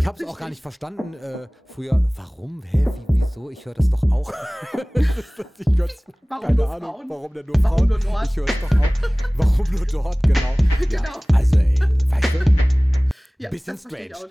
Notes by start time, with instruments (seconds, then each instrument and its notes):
0.05 closed hi-hat
0.28 closed hi-hat
0.51 closed hi-hat
0.75 closed hi-hat
0.98 clap
1.45 closed hi-hat
1.69 closed hi-hat
1.92 kick, closed hi-hat
2.15 closed hi-hat
2.27 closed hi-hat
2.39 closed hi-hat
2.62 closed hi-hat
2.74 kick
2.85 clap, closed hi-hat
3.09 kick, closed hi-hat
3.33 closed hi-hat
3.40 closed hi-hat
3.48 closed hi-hat
3.56 closed hi-hat
3.64 closed hi-hat
3.72 closed hi-hat
3.80 kick, closed hi-hat
4.03 kick, closed hi-hat
4.26 closed hi-hat
4.50 closed hi-hat
4.73 clap, closed hi-hat
4.97 kick
5.20 closed hi-hat
5.44 closed hi-hat
5.67 kick, closed hi-hat
5.90 closed hi-hat
5.98 closed hi-hat
6.06 closed hi-hat
6.14 closed hi-hat
6.37 closed hi-hat
6.45 closed hi-hat
6.49 kick, closed hi-hat
7.54 808-style bass E1, kick, closed hi-hat
7.78 808-style bass E1, kick, closed hi-hat
8.01 closed hi-hat
8.25 closed hi-hat
8.48 clap, closed hi-hat
8.72 808-style bass E1, kick
8.95 closed hi-hat
9.19 closed hi-hat
9.42 808-style bass E1, kick, closed hi-hat
9.65 closed hi-hat
9.77 closed hi-hat
9.89 closed hi-hat
10.12 closed hi-hat
10.24 808-style bass E1, kick
10.35 clap, closed hi-hat
10.59 808-style bass E1, kick, closed hi-hat
10.83 closed hi-hat
10.90 closed hi-hat
10.98 closed hi-hat
11.06 closed hi-hat
11.14 closed hi-hat
11.22 closed hi-hat
11.29 808-style bass C2, kick, closed hi-hat
11.53 808-style bass C2, kick, closed hi-hat
11.76 closed hi-hat
12.00 closed hi-hat
12.23 808-style bass D2, clap, closed hi-hat
12.35 808-style bass C2
12.47 808-style bass C2, kick
12.70 closed hi-hat
12.94 closed hi-hat